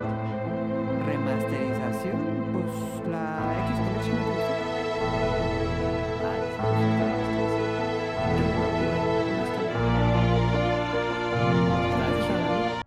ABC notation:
X:1
M:4/4
L:1/16
Q:1/4=76
K:Am
V:1 name="Violin section"
z16 | e16 | e16 | d16 |]
V:2 name="Viola section"
[Cc]12- [Cc]3 z | A16 | A16 | F16 |]
V:3 name="Violin section"
z16 | B, E A B A E B, E A B A E B, E A B | A E B, E A B A E B, E A B A E B, E | _B, D F _B F D B, D F B F D B, D F B |]
V:4 name="Grand piano"
A,,2 E,2 [CB]2 A,2 A,,2 E,2 [CB]2 A,2 | A,,2 E,2 [EB]2 B,2 A,,2 E,2 [EB]2 B,2 | A,,2 E,2 [EB]2 B,2 A,,2 E,2 [EB]2 B,2 | _B,,2 F,2 [Dd]2 _B,2 B,,2 F,2 [Dd]2 B,2 |]
V:5 name="Cello section" clef=bass
A,,12- A,,3 z | A,,4 z4 E,,4 z4 | A,,4 z4 E,,4 z4 | _B,,4 z4 F,,4 z4 |]
V:6 name="Double bass section" clef=bass
z16 | A,,,4 z4 E,,,4 z4 | A,,,4 z4 E,,,4 z4 | _B,,,4 z4 F,,,4 z4 |]